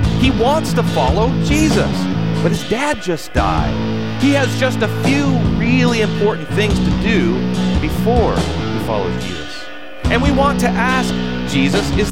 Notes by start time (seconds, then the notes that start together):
0.03 A1 A2 E3, kick, crash
0.23 A1 A2 E3 A3, kick
0.66 A1 A2 E3
0.87 A1 A2 E3, crash
1.06 A1 A2 E3, kick
1.27 A1 A2 E3
1.48 C#2 C#3 G#3 C#4, kick
1.69 snare, crash
1.90 F#2 F#3 C#4
2.10 A1 A2 E3
2.33 snare
2.53 crash
3.35 D#2 D#3 A#3, kick, crash
3.57 A1 A2 E3 A3, kick
4.20 crash
4.82 A1 A2 E3
5.03 snare, crash
5.24 A1 A2 E3
5.44 A1 A2 E3, kick
5.65 A1 A2 E3
5.86 A1 A2 E3, crash
6.49 A1 A2 E3
6.70 B1 B2 F#3, kick, crash
6.91 B1 B2 F#3 B3, kick
7.34 B1 B2 F#3
7.54 B1 B2 F#3, crash
7.75 B1 B2 F#3, kick
7.96 B1 B2 F#3
8.16 E2 E3 B3 E4, kick
8.36 snare, crash
8.59 A2 A3 E4
8.79 B1 B2 F#3
9.21 crash
10.04 E2 E3 B3, kick, crash
10.24 B1 B2 F#3 B3, kick
10.89 crash
11.50 B1 B2 F#3
11.72 C#2 C#3 G#3, snare, crash
11.92 F#2 F#3 C#4, kick